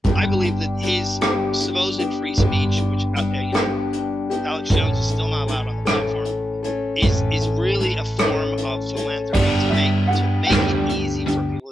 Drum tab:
CC |------|------|------|------|
HH |xxxxxx|xxxxxx|xxxxxx|xxxxxx|
SD |---r--|---r--|---r--|---r--|
BD |o-----|o-----|o-----|o-----|

CC |x-----|
HH |-xxxxx|
SD |---o--|
BD |o--o--|